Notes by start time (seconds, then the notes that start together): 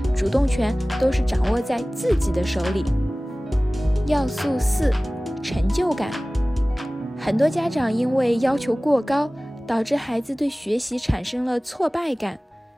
Already playing: B3
0.04 B1 B2 D#3 F#3 F#4, kick, closed hi-hat
0.26 B2 D#3, open hi-hat
0.37 B1, kick
0.47 B2 B4, closed hi-hat
0.69 F#3, closed hi-hat
0.80 closed hi-hat
0.91 B2 F#5, clap, closed hi-hat
1.13 B1 B3, kick
1.35 B1 B2 F#4, kick, closed hi-hat
1.45 clap
1.57 B4, closed hi-hat
1.78 C#3 G#3 E4, closed hi-hat
2.00 E3, open hi-hat
2.11 C#2, kick, clap
2.21 C#3 B5, closed hi-hat
2.43 G#3, closed hi-hat
2.49 closed hi-hat
2.54 closed hi-hat
2.60 closed hi-hat
2.65 C#3 C#4, clap, closed hi-hat
2.87 G#2 B3, kick, closed hi-hat
3.08 C#3 E4
3.30 C#4
3.52 G#1 G#2 D#3 G#3 B3 F#4, kick, closed hi-hat
3.74 D#3, open hi-hat
3.85 G#1, kick
3.96 G#2 G#4, closed hi-hat
4.17 F#3, closed hi-hat
4.28 closed hi-hat
4.39 G#2 F#5, clap, closed hi-hat
4.61 G#1 G#3, kick
4.82 G#1 G#2 F#4, kick, closed hi-hat
4.93 clap
5.04 B3, closed hi-hat
5.26 C#3 B3 E4, closed hi-hat
5.48 E3, closed hi-hat
5.59 kick
5.69 C#3 B5, closed hi-hat
5.91 G#3, closed hi-hat
6.13 C#3 C#4, clap, closed hi-hat
6.34 B3, kick, closed hi-hat
6.56 C#3 E4, kick, closed hi-hat
6.78 C#4, clap, closed hi-hat
7.00 B2 D#3 F#3 F#4
7.22 D#3
7.43 B2
7.65 F#3
7.86 B2
8.09 B3
8.31 B2
8.53 B4
8.74 C#3 G#3 E4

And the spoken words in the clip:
主动权都是掌握在自己的手里。要素四：成就感。很多家长因为要求过高，导致孩子对学习产生了挫败感。